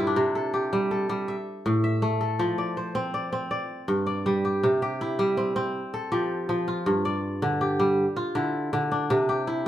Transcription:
0.00 0.22 G2 medium
0.00 0.22 G3 medium
0.00 1.54 E4 medium
0.00 1.34 F4 medium
0.00 0.53 G4 medium
0.00 0.35 A4 medium
0.00 0.22 B4 medium
0.00 0.14 C5 medium
0.07 1.75 D4 medium
0.16 1.34 C3 medium
0.35 0.91 A4 medium
0.54 1.95 G4 medium
0.73 1.08 G3 medium
0.91 2.20 A4 medium
1.09 1.34 G3 medium
1.28 1.83 E5 medium
1.66 2.45 A2 medium
1.84 2.45 E5 medium
2.02 4.02 A3 medium
2.21 3.52 A4 medium
2.39 3.57 F3 medium
2.58 3.14 D5 medium
2.77 3.96 C5 medium
2.95 3.32 C4 medium
3.14 3.50 D5 medium
3.32 5.12 C4 medium
3.51 4.06 D5 medium
3.88 4.68 G2 medium
4.06 5.17 D5 medium
4.26 4.68 G3 medium
4.45 4.82 G4 medium
4.63 5.80 C3 medium
4.82 6.11 G4 medium
5.01 6.18 E4 medium
5.19 5.80 G3 medium
5.37 5.55 C4 medium
5.56 7.36 C4 medium
5.94 7.25 A4 medium
6.12 6.48 F3 medium
6.12 7.53 G4 medium
6.49 6.92 F3 medium
6.68 8.16 F4 medium
6.86 8.04 G2 medium
7.05 8.16 D5 medium
7.42 8.04 D3 medium
7.61 9.02 G4 medium
7.80 8.04 G3 medium
8.16 9.53 F4 medium
8.35 8.72 D3 medium
8.35 9.47 E4 medium
8.73 9.16 D3 medium
8.92 9.68 D4 medium
9.10 9.68 C3 medium
9.29 9.68 G4 medium
9.47 9.68 E4 medium

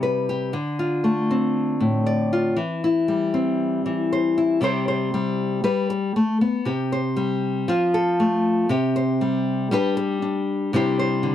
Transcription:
0.00 0.52 C3 medium
0.00 0.54 G3 medium
0.00 0.52 E4 medium
0.00 0.28 G4 soft
0.00 0.51 B4 medium
0.29 0.52 G4 medium
0.53 2.56 D3 medium
0.79 2.31 F4 medium
1.04 2.55 A3 medium
1.31 3.33 C4 medium
1.80 2.58 A2 medium
2.06 2.55 D5 medium
2.33 2.55 F4 medium
2.56 3.84 E3 medium
2.84 4.36 E4 medium
3.08 4.60 G3 medium
3.34 4.62 C4 medium
3.86 4.59 E3 medium
4.13 4.60 C5 medium
4.38 4.62 E4 medium
4.61 5.61 C3 medium
4.61 5.13 G3 medium
4.61 5.62 E4 medium
4.61 5.62 G4 medium
4.61 4.87 C5 medium
4.88 5.62 C5 medium
5.14 5.63 G3 medium
5.64 6.15 G3 medium
5.64 5.90 B4 medium
5.90 muted nylon-string guitar stroke medium
6.16 6.41 A3 medium
6.41 6.67 B3 medium
6.65 7.65 C3 medium
6.65 7.65 G4 medium
6.92 7.66 C5 medium
7.16 7.68 G3 medium
7.68 8.67 F3 medium
7.68 8.68 F4 medium
7.94 8.70 A4 medium
8.20 8.67 A3 medium
8.69 9.69 C3 medium
8.69 9.69 G4 medium
8.96 9.69 C5 medium
9.21 9.70 G3 medium
9.71 10.73 G3 medium
9.71 10.21 D4 medium
9.71 10.71 G4 medium
9.71 9.96 B4 medium
9.97 muted nylon-string guitar stroke medium
10.22 10.71 D4 medium
10.73 11.34 C3 medium
10.73 11.34 G3 medium
10.73 11.34 E4 medium
10.73 11.34 G4 medium
10.73 10.98 C5 medium
10.99 11.34 C5 medium
11.23 11.34 D3 medium

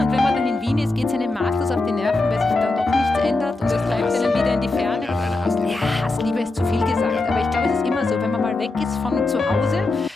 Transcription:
0.00 0.25 D2 medium
0.00 0.25 D3 medium
0.18 0.30 G5 loud
0.28 0.54 C4 soft
0.28 0.54 D4 soft
0.28 0.54 F4 medium
0.35 0.67 F5 medium
0.67 0.98 A1 medium
1.03 1.28 C4 soft
1.03 1.28 D4 soft
1.03 1.28 F4 medium
1.40 1.72 F2 medium
1.40 1.72 F3 medium
1.76 2.01 G#3 soft
1.76 2.01 D#4 soft
1.76 2.02 F4 soft
1.76 2.02 G4 medium
2.05 2.16 D#5 medium
2.13 2.45 A#1 medium
2.19 2.39 D5 medium
2.41 2.52 F#5 medium
2.50 2.75 G#3 medium
2.50 2.75 A#3 soft
2.50 2.76 D4 soft
2.50 2.76 F#4 medium
2.56 2.76 E5 medium
2.78 2.89 F#5 medium
2.87 3.19 D#2 medium
2.93 3.13 G5 loud
3.15 3.22 D5 medium
3.23 3.48 G3 soft
3.23 3.49 D4 soft
3.23 3.49 D#4 soft
3.23 3.49 F4 medium
3.61 3.93 A#1 medium
3.66 3.87 D5 medium
3.86 3.97 F4 medium
3.98 4.23 G3 soft
3.98 4.23 D4 soft
3.98 4.23 D#4 soft
3.98 4.23 F4 medium
4.02 4.23 A#4 medium
4.25 4.36 D5 medium
4.34 4.66 C2 medium
4.39 4.52 D#5 loud
4.72 4.96 A#3 medium
4.72 4.97 C4 soft
4.72 4.97 D4 soft
4.72 4.97 D#4 soft
4.72 4.97 F4 medium
5.08 5.40 F2 medium
5.45 5.70 G3 medium
5.45 5.70 A3 soft
5.45 5.70 D#4 soft
5.45 5.70 F4 medium
5.81 6.13 A#1 medium
5.81 6.13 D3 medium
6.18 6.43 A3 medium
6.18 6.43 A#3 soft
6.18 6.43 D4 medium
6.56 6.87 F1 medium
6.56 6.81 F4 medium
6.81 6.93 A4 medium
6.91 7.16 A3 soft
6.91 7.16 A#3 soft
6.91 7.17 D4 medium
6.97 7.17 C5 medium
7.17 7.29 F5 medium
7.28 7.60 D#2 medium
7.28 7.53 F#5 medium
7.54 7.66 F5 medium
7.65 7.90 F#3 soft
7.65 7.90 C#4 soft
7.65 7.90 D#4 soft
7.65 7.90 F4 medium
7.69 7.90 D#5 medium
7.92 8.03 C#5 medium
8.01 8.33 G#2 medium
8.07 8.39 C5 medium
8.38 8.63 G#3 soft
8.38 8.63 A#3 soft
8.38 8.63 C4 soft
8.38 8.63 F#4 medium
8.75 9.07 C#2 medium
9.11 9.37 F3 medium
9.11 9.37 C4 soft
9.11 9.37 C#4 soft
9.11 9.37 D#4 medium
9.17 9.37 C5 medium
9.39 9.50 C#5 medium
9.50 9.81 G#1 medium
9.50 9.85 C5 medium
9.87 10.08 F3 medium
9.87 10.08 C4 soft
9.87 10.08 C#4 soft
9.87 10.08 D#4 medium

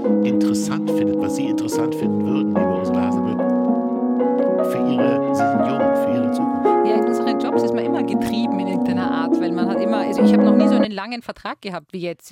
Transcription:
0.04 2.53 G#2 soft
0.04 0.86 B4 medium
0.33 0.78 D#4 soft
0.62 1.07 D#3 soft
0.88 1.34 D#4 soft
0.88 1.72 B4 medium
1.18 1.45 C#4 soft
1.44 1.89 D#4 soft
1.72 2.18 D#3 soft
1.72 2.56 A#4 medium
2.01 2.46 G#3 soft
2.28 2.56 D#4 soft
2.55 4.97 F#2 medium
2.55 3.37 C#5 medium
2.86 3.30 B3 soft
3.13 3.57 F#3 soft
3.39 3.84 B3 soft
3.39 4.21 C#5 medium
3.68 3.95 A#3 soft
3.96 4.38 B3 soft
4.19 4.64 C#4 soft
4.19 4.40 B4 medium
4.39 4.60 C#5 medium
4.47 4.90 F#3 soft
4.58 5.00 D#5 medium
4.74 5.01 B3 soft
4.98 7.49 C#3 medium
4.98 5.40 C#5 medium
5.27 5.70 C#4 soft
5.39 5.60 F5 medium
5.54 5.98 A#3 soft
5.59 5.81 D#5 medium
5.79 6.26 C#4 soft
5.79 6.65 C#5 medium
6.09 6.38 B3 soft
6.38 6.84 C#4 soft
6.65 7.13 F4 soft
6.65 7.53 G#4 medium
6.95 7.42 A#3 soft
7.24 7.54 C#4 soft
7.52 10.16 A#2 medium
7.52 9.31 A#4 medium
7.85 8.32 C#4 soft
8.13 8.61 A#3 soft
8.44 8.91 C#4 soft
8.73 9.03 B3 soft
9.02 9.50 C#4 soft
9.31 9.79 E4 soft
9.61 10.08 A#3 soft
9.75 10.19 C#5 medium
9.91 10.20 C#4 soft
10.18 10.85 G#1 medium
10.18 10.85 G#2 medium
10.18 10.40 B4 medium
10.39 10.74 B3 soft
10.39 10.61 C#5 medium
10.59 10.83 C#4 soft
10.59 10.82 D#5 medium
10.80 10.85 B3 soft
10.80 10.85 C#5 medium

